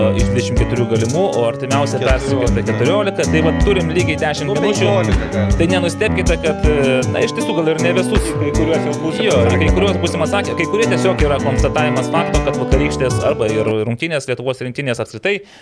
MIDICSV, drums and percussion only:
0, 0, Header, 1, 2, 480
1, 0, Start_track
1, 0, Tempo, 759494
1, 358, Time_signature, 4, 2, 24, 8
1, 8666, End_track
2, 0, Start_track
2, 0, Title_t, "Drums"
2, 116, Note_on_c, 9, 36, 59
2, 121, Note_on_c, 9, 69, 78
2, 179, Note_off_c, 9, 36, 0
2, 184, Note_off_c, 9, 69, 0
2, 242, Note_on_c, 9, 69, 32
2, 305, Note_off_c, 9, 69, 0
2, 358, Note_on_c, 9, 36, 108
2, 361, Note_on_c, 9, 69, 40
2, 421, Note_off_c, 9, 36, 0
2, 424, Note_off_c, 9, 69, 0
2, 480, Note_on_c, 9, 69, 32
2, 544, Note_off_c, 9, 69, 0
2, 598, Note_on_c, 9, 45, 54
2, 602, Note_on_c, 9, 69, 33
2, 631, Note_off_c, 9, 69, 0
2, 631, Note_on_c, 9, 69, 45
2, 660, Note_off_c, 9, 69, 0
2, 660, Note_on_c, 9, 69, 54
2, 661, Note_off_c, 9, 45, 0
2, 690, Note_off_c, 9, 69, 0
2, 690, Note_on_c, 9, 69, 66
2, 719, Note_off_c, 9, 69, 0
2, 719, Note_on_c, 9, 69, 31
2, 782, Note_off_c, 9, 69, 0
2, 839, Note_on_c, 9, 69, 42
2, 902, Note_off_c, 9, 69, 0
2, 1081, Note_on_c, 9, 69, 79
2, 1144, Note_off_c, 9, 69, 0
2, 1202, Note_on_c, 9, 69, 30
2, 1265, Note_off_c, 9, 69, 0
2, 1316, Note_on_c, 9, 39, 71
2, 1320, Note_on_c, 9, 69, 40
2, 1326, Note_on_c, 9, 36, 118
2, 1379, Note_off_c, 9, 39, 0
2, 1384, Note_off_c, 9, 69, 0
2, 1389, Note_off_c, 9, 36, 0
2, 1437, Note_on_c, 9, 45, 50
2, 1500, Note_off_c, 9, 45, 0
2, 1557, Note_on_c, 9, 36, 58
2, 1561, Note_on_c, 9, 69, 70
2, 1620, Note_off_c, 9, 36, 0
2, 1624, Note_off_c, 9, 69, 0
2, 1683, Note_on_c, 9, 69, 32
2, 1746, Note_off_c, 9, 69, 0
2, 1802, Note_on_c, 9, 69, 42
2, 1865, Note_off_c, 9, 69, 0
2, 2043, Note_on_c, 9, 69, 79
2, 2106, Note_off_c, 9, 69, 0
2, 2278, Note_on_c, 9, 36, 110
2, 2284, Note_on_c, 9, 69, 40
2, 2341, Note_off_c, 9, 36, 0
2, 2347, Note_off_c, 9, 69, 0
2, 2403, Note_on_c, 9, 69, 29
2, 2466, Note_off_c, 9, 69, 0
2, 2519, Note_on_c, 9, 45, 52
2, 2523, Note_on_c, 9, 69, 72
2, 2582, Note_off_c, 9, 45, 0
2, 2586, Note_off_c, 9, 69, 0
2, 2642, Note_on_c, 9, 69, 30
2, 2705, Note_off_c, 9, 69, 0
2, 2763, Note_on_c, 9, 69, 36
2, 2826, Note_off_c, 9, 69, 0
2, 2882, Note_on_c, 9, 69, 30
2, 2945, Note_off_c, 9, 69, 0
2, 3002, Note_on_c, 9, 69, 70
2, 3065, Note_off_c, 9, 69, 0
2, 3184, Note_on_c, 9, 69, 32
2, 3239, Note_on_c, 9, 36, 104
2, 3240, Note_on_c, 9, 39, 66
2, 3244, Note_off_c, 9, 69, 0
2, 3244, Note_on_c, 9, 69, 42
2, 3302, Note_off_c, 9, 36, 0
2, 3303, Note_off_c, 9, 39, 0
2, 3307, Note_off_c, 9, 69, 0
2, 3363, Note_on_c, 9, 69, 27
2, 3426, Note_off_c, 9, 69, 0
2, 3477, Note_on_c, 9, 36, 104
2, 3480, Note_on_c, 9, 45, 24
2, 3484, Note_on_c, 9, 69, 71
2, 3499, Note_off_c, 9, 45, 0
2, 3499, Note_on_c, 9, 45, 27
2, 3520, Note_off_c, 9, 45, 0
2, 3520, Note_on_c, 9, 45, 34
2, 3539, Note_off_c, 9, 45, 0
2, 3539, Note_on_c, 9, 45, 36
2, 3540, Note_off_c, 9, 36, 0
2, 3547, Note_off_c, 9, 69, 0
2, 3558, Note_off_c, 9, 45, 0
2, 3558, Note_on_c, 9, 45, 41
2, 3577, Note_off_c, 9, 45, 0
2, 3577, Note_on_c, 9, 45, 47
2, 3601, Note_on_c, 9, 69, 30
2, 3640, Note_off_c, 9, 45, 0
2, 3664, Note_off_c, 9, 69, 0
2, 3721, Note_on_c, 9, 69, 38
2, 3784, Note_off_c, 9, 69, 0
2, 3958, Note_on_c, 9, 36, 66
2, 3961, Note_on_c, 9, 69, 80
2, 4022, Note_off_c, 9, 36, 0
2, 4024, Note_off_c, 9, 69, 0
2, 4080, Note_on_c, 9, 69, 33
2, 4143, Note_off_c, 9, 69, 0
2, 4193, Note_on_c, 9, 36, 119
2, 4201, Note_on_c, 9, 69, 40
2, 4257, Note_off_c, 9, 36, 0
2, 4264, Note_off_c, 9, 69, 0
2, 4320, Note_on_c, 9, 69, 32
2, 4383, Note_off_c, 9, 69, 0
2, 4436, Note_on_c, 9, 45, 60
2, 4440, Note_on_c, 9, 69, 70
2, 4499, Note_off_c, 9, 45, 0
2, 4503, Note_off_c, 9, 69, 0
2, 4561, Note_on_c, 9, 69, 30
2, 4624, Note_off_c, 9, 69, 0
2, 4681, Note_on_c, 9, 69, 36
2, 4744, Note_off_c, 9, 69, 0
2, 4921, Note_on_c, 9, 69, 68
2, 4984, Note_off_c, 9, 69, 0
2, 5042, Note_on_c, 9, 69, 29
2, 5105, Note_off_c, 9, 69, 0
2, 5156, Note_on_c, 9, 36, 111
2, 5157, Note_on_c, 9, 39, 67
2, 5161, Note_on_c, 9, 69, 39
2, 5219, Note_off_c, 9, 36, 0
2, 5220, Note_off_c, 9, 39, 0
2, 5224, Note_off_c, 9, 69, 0
2, 5277, Note_on_c, 9, 45, 56
2, 5341, Note_off_c, 9, 45, 0
2, 5397, Note_on_c, 9, 36, 51
2, 5402, Note_on_c, 9, 69, 71
2, 5460, Note_off_c, 9, 36, 0
2, 5465, Note_off_c, 9, 69, 0
2, 5522, Note_on_c, 9, 69, 31
2, 5586, Note_off_c, 9, 69, 0
2, 5644, Note_on_c, 9, 69, 38
2, 5707, Note_off_c, 9, 69, 0
2, 5882, Note_on_c, 9, 69, 69
2, 5945, Note_off_c, 9, 69, 0
2, 6001, Note_on_c, 9, 69, 32
2, 6064, Note_off_c, 9, 69, 0
2, 6119, Note_on_c, 9, 36, 110
2, 6121, Note_on_c, 9, 69, 37
2, 6182, Note_off_c, 9, 36, 0
2, 6184, Note_off_c, 9, 69, 0
2, 6241, Note_on_c, 9, 69, 29
2, 6304, Note_off_c, 9, 69, 0
2, 6362, Note_on_c, 9, 69, 72
2, 6425, Note_off_c, 9, 69, 0
2, 6482, Note_on_c, 9, 69, 31
2, 6545, Note_off_c, 9, 69, 0
2, 6602, Note_on_c, 9, 69, 36
2, 6665, Note_off_c, 9, 69, 0
2, 6721, Note_on_c, 9, 69, 27
2, 6785, Note_off_c, 9, 69, 0
2, 6841, Note_on_c, 9, 69, 68
2, 6904, Note_off_c, 9, 69, 0
2, 6960, Note_on_c, 9, 69, 31
2, 7024, Note_off_c, 9, 69, 0
2, 7077, Note_on_c, 9, 36, 99
2, 7077, Note_on_c, 9, 39, 65
2, 7081, Note_on_c, 9, 69, 38
2, 7140, Note_off_c, 9, 36, 0
2, 7140, Note_off_c, 9, 39, 0
2, 7144, Note_off_c, 9, 69, 0
2, 7201, Note_on_c, 9, 69, 27
2, 7264, Note_off_c, 9, 69, 0
2, 7317, Note_on_c, 9, 45, 58
2, 7318, Note_on_c, 9, 36, 88
2, 7322, Note_on_c, 9, 69, 68
2, 7381, Note_off_c, 9, 36, 0
2, 7381, Note_off_c, 9, 45, 0
2, 7385, Note_off_c, 9, 69, 0
2, 7442, Note_on_c, 9, 69, 31
2, 7505, Note_off_c, 9, 69, 0
2, 7561, Note_on_c, 9, 69, 36
2, 7625, Note_off_c, 9, 69, 0
2, 7797, Note_on_c, 9, 36, 63
2, 7801, Note_on_c, 9, 69, 65
2, 7861, Note_off_c, 9, 36, 0
2, 7864, Note_off_c, 9, 69, 0
2, 7923, Note_on_c, 9, 69, 29
2, 7986, Note_off_c, 9, 69, 0
2, 8037, Note_on_c, 9, 36, 102
2, 8041, Note_on_c, 9, 69, 37
2, 8100, Note_off_c, 9, 36, 0
2, 8105, Note_off_c, 9, 69, 0
2, 8163, Note_on_c, 9, 69, 30
2, 8226, Note_off_c, 9, 69, 0
2, 8277, Note_on_c, 9, 45, 66
2, 8281, Note_on_c, 9, 69, 74
2, 8340, Note_off_c, 9, 45, 0
2, 8343, Note_off_c, 9, 69, 0
2, 8343, Note_on_c, 9, 69, 31
2, 8406, Note_off_c, 9, 69, 0
2, 8522, Note_on_c, 9, 69, 38
2, 8586, Note_off_c, 9, 69, 0
2, 8666, End_track
0, 0, End_of_file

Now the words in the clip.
iš 24 galimų, o artimiausia 14. persikėta 14, tai va turim lygiai 10 Nu, minučių. 15 galima. Tai nenustepkite, kad, e, na, iš tiesų gal ir ne visus. Į kai kuriuos jau būsim Jo, atsakę, kai kuriuos būsim atsakę. Kai kurie tiesiog yra konstatavimas fakto, kad vakarykštės arba ir rungtynės, Lietuvos rinktinės apskritai